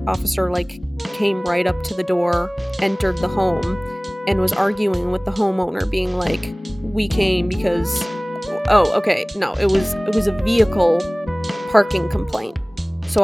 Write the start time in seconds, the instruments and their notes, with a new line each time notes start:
Already playing: fingered electric bass C#2, reed electric piano D#3 G#3 B3 C#4 F4
0.14 kick, closed hi-hat
0.55 kick, closed hi-hat
0.83 fingered electric bass C#2
0.98 flugelhorn A#4, closed hi-hat
1.05 flugelhorn B4, snare
1.46 muted fingered electric bass stroke, closed hi-hat
1.69 fingered electric bass D#2, kick
1.89 flugelhorn C#5, closed hi-hat
2.33 muted fingered electric bass stroke, kick, closed hi-hat
2.57 fingered electric bass B1, snare
2.73 closed hi-hat
2.78 flugelhorn B4, snare
3.00 fingered electric bass C#2, kick, snare
3.17 fingered electric bass F#1, reed electric piano E3 G#3 A#3 C#4, closed hi-hat
3.22 reed electric piano F#4
3.26 reed electric piano B3
3.63 fingered electric bass F#1, kick, closed hi-hat
4.04 muted fingered electric bass stroke, closed hi-hat
4.31 fingered electric bass F#2, kick
4.48 closed hi-hat
4.53 snare
4.74 muted fingered electric bass stroke
4.94 fingered electric bass F#1, kick, closed hi-hat
5.36 closed hi-hat
5.62 muted fingered electric bass stroke
5.80 fingered electric bass F#1, kick, closed hi-hat
6.06 snare
6.21 reed electric piano E3 A3, closed hi-hat
6.25 fingered electric bass A1, reed electric piano B3 C#4 G#4, snare
6.65 fingered electric bass F#1, closed hi-hat
7.10 fingered electric bass B1, reed electric piano E3 A3 B3 D4 F#4, kick, closed hi-hat
7.52 flugelhorn G#4, kick, closed hi-hat
7.59 flugelhorn A4
7.79 fingered electric bass C#2
7.84 flugelhorn B4
7.96 closed hi-hat
8.01 snare
8.42 flugelhorn D5, muted fingered electric bass stroke, closed hi-hat
8.65 fingered electric bass A1, kick
8.85 closed hi-hat
9.29 muted fingered electric bass stroke, closed hi-hat
9.54 fingered electric bass C#2, snare
9.69 reed electric piano F3 G#3, closed hi-hat
9.73 fingered electric bass F1, reed electric piano C4 D#4 G4, flugelhorn D#5, snare
9.79 reed electric piano A3
9.98 muted fingered electric bass stroke
10.13 closed hi-hat
10.17 fingered electric bass F1
10.39 flugelhorn C5, kick
10.58 fingered electric bass E1, reed electric piano E3 G#3 B3 D4 F#4, flugelhorn D5, kick, closed hi-hat
11.00 muted fingered electric bass stroke, closed hi-hat
11.26 fingered electric bass E2, flugelhorn B4
11.44 closed hi-hat
11.49 snare
11.70 muted fingered electric bass stroke
11.91 fingered electric bass D2, closed hi-hat
12.13 kick
12.33 closed hi-hat
12.56 muted fingered electric bass stroke, kick
12.77 fingered electric bass E2, closed hi-hat
13.03 snare